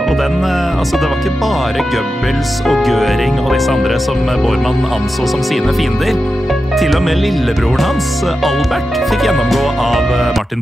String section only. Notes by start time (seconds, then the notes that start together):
0.07 C#3 B3 F4
3.49 C3 G#3 F#4
6.93 C#3 B3 F4